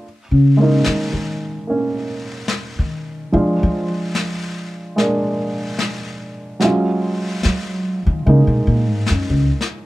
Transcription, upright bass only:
0.31 0.82 C#3 medium
0.87 1.12 D#3 medium
1.13 1.58 D#3 medium
2.79 3.30 D#3 medium
3.33 3.60 F3 medium
3.63 3.90 F3 medium
7.45 8.06 F#3 medium
8.06 8.22 D#3 medium
8.27 8.47 C#3 medium
8.47 8.66 B2 medium
8.67 8.90 A#2 medium
8.90 9.05 G#2 medium
9.10 9.29 F#2 medium
9.30 9.49 C#2 medium

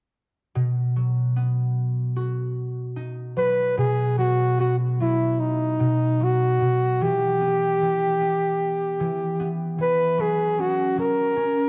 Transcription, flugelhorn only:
3.38 3.75 B4 medium
3.79 4.16 G#4 medium
4.19 4.56 F#4 medium
4.60 4.76 F#4 medium
5.02 5.41 E4 medium
5.40 6.25 D#4 medium
6.23 7.04 F#4 medium
7.03 9.53 G4 medium
9.82 10.22 B4 medium
10.21 10.62 G#4 medium
10.61 10.99 F#4 medium
11.00 11.68 A#4 medium

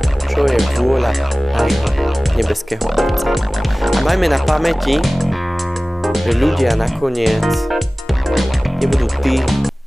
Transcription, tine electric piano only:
1.59 1.66 D#4 medium
1.59 1.66 F4 medium
1.59 1.66 G#4 medium
1.59 1.66 A#4 medium
1.98 2.08 D#4 medium
1.98 2.08 F4 medium
1.98 2.08 G#4 medium
1.98 2.08 A#4 medium
2.98 3.22 C#4 medium
2.98 3.22 F4 medium
2.98 3.22 G#4 medium
2.98 3.22 C5 loud
3.26 3.33 C#4 medium
3.26 3.32 F4 medium
3.26 3.32 G#4 medium
3.26 3.32 A#4 loud
3.81 3.92 C#4 medium
3.81 3.92 F4 medium
3.81 3.92 G#4 medium
3.81 3.92 A#4 medium
6.04 6.10 D#4 medium
6.04 6.10 G4 medium
6.04 6.10 G#4 medium
6.04 6.10 C5 medium
6.43 6.52 D#4 medium
6.43 6.52 G4 medium
6.43 6.52 G#4 medium
6.43 6.52 C5 medium
7.43 7.66 D#4 medium
7.43 7.66 F4 medium
7.43 7.66 A#4 medium
7.43 7.66 D#5 loud
7.70 7.77 D#4 loud
7.70 7.77 F4 medium
7.70 7.77 A#4 medium
7.70 7.77 C5 loud
8.26 8.36 D#4 medium
8.26 8.36 F4 medium
8.26 8.36 A#4 medium
8.26 8.36 C5 medium

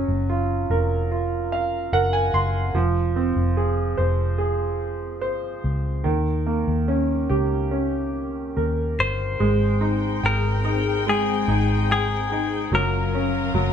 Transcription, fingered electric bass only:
0.08 0.66 F#1 medium
0.70 1.89 F1 medium
1.93 2.31 F#1 medium
2.33 2.72 F#1 medium
2.74 3.32 F1 medium
3.36 3.94 F1 medium
3.99 5.22 F1 medium
5.22 5.61 G1 medium
5.64 6.02 C#2 medium
6.05 6.63 D#2 medium
6.68 7.26 D#2 medium
7.30 8.53 C#2 medium
8.57 8.96 D#2 medium
8.99 9.38 G1 medium
9.40 10.20 G#1 medium
10.24 11.44 G#1 medium
11.48 12.68 G#1 medium
12.72 13.50 F#1 medium
13.54 13.72 F#1 medium

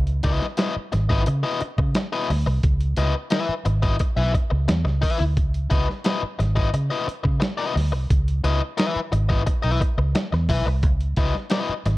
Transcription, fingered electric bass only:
0.00 0.21 C#2 medium
0.24 0.40 C#2 loud
0.76 muted fingered electric bass stroke soft
0.93 1.24 G#1 medium
1.28 1.43 C#3 loud
1.62 muted fingered electric bass stroke soft
1.78 1.94 C#3 loud
2.30 2.45 D2 medium
2.47 2.62 C2 medium
2.64 2.94 C#2 loud
2.97 3.13 C#2 medium
3.49 muted fingered electric bass stroke medium
3.66 3.97 G#1 medium
4.17 4.32 B1 medium
4.52 4.67 C#2 loud
4.68 4.84 E2 medium
4.85 5.01 C#2 medium
5.21 5.37 D2 medium
5.37 5.68 C#2 medium
5.71 5.87 C#2 loud
6.23 muted fingered electric bass stroke soft
6.40 6.70 G#1 medium
6.74 6.89 C#3 medium
7.08 muted fingered electric bass stroke soft
7.25 7.40 C#3 loud
7.76 7.93 D2 loud
7.93 8.08 C2 medium
8.11 8.41 C#2 medium
8.44 8.60 C#2 medium
8.96 muted fingered electric bass stroke medium
9.13 9.43 G#1 loud
9.64 9.80 B1 medium
9.98 10.13 C#2 loud
10.33 10.48 E2 medium
10.49 10.65 B1 medium
10.67 10.83 C2 medium
10.83 11.14 C#2 loud
11.17 11.33 C#2 medium
11.69 muted fingered electric bass stroke soft
11.86 11.97 G#1 medium

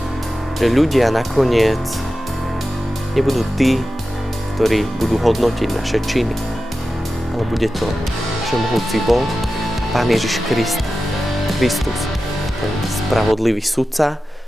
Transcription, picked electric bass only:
0.00 1.06 F1 medium
1.26 1.84 F1 medium
1.94 2.09 F1 medium
2.28 2.62 F1 medium
2.62 3.79 G1 medium
3.99 4.57 G1 medium
4.67 4.82 G1 medium
5.01 5.36 E2 medium
5.36 6.53 A1 medium
6.72 7.30 E1 medium
7.41 7.55 E1 medium
7.75 8.04 E2 medium
8.08 8.37 A1 loud
9.10 9.39 A1 loud
9.44 9.73 A1 medium
9.78 10.07 A1 loud
10.80 11.67 G1 loud
11.81 12.10 E1 loud
12.16 12.44 G1 loud
12.49 13.32 G1 loud

